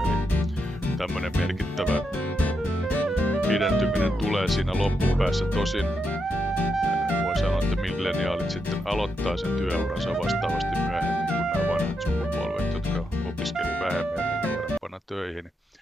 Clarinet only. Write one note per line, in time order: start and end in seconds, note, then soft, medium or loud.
0.00 0.19 A#5 loud
1.77 1.90 D#5 medium
1.88 2.02 D5 loud
2.03 2.16 C#5 medium
2.15 2.55 C5 medium
2.57 2.69 A#4 medium
2.67 2.81 A4 medium
2.83 2.95 C5 medium
2.94 3.09 D5 loud
3.07 3.20 B4 loud
3.18 3.35 C5 medium
3.33 3.46 D5 loud
3.45 3.59 D#5 medium
3.60 3.70 E5 loud
3.72 4.19 D#5 medium
5.17 5.56 A#4 medium
5.55 5.79 C5 medium
5.81 5.94 D5 medium
5.96 6.08 D#5 medium
6.06 6.22 F5 loud
6.21 6.72 G5 loud
6.73 7.11 G5 loud
7.10 7.38 F5 loud
7.37 7.62 D5 medium
7.77 7.82 C5 medium
7.90 8.02 A#4 medium
8.05 8.52 D5 medium
9.36 9.69 A#4 medium
9.73 10.01 C5 medium
9.99 10.13 D5 medium
10.14 10.18 D#5 medium
10.26 10.43 F5 loud
10.41 10.92 G5 medium
10.93 11.31 G5 medium
11.30 11.57 F5 loud
11.56 11.81 D5 medium
11.97 12.10 C5 medium
12.08 12.25 A#4 medium
12.24 12.75 D5 medium
13.55 13.89 F5 medium
13.93 14.16 D5 medium
14.17 14.46 F5 loud
14.45 14.70 C5 loud
14.70 14.78 D5 medium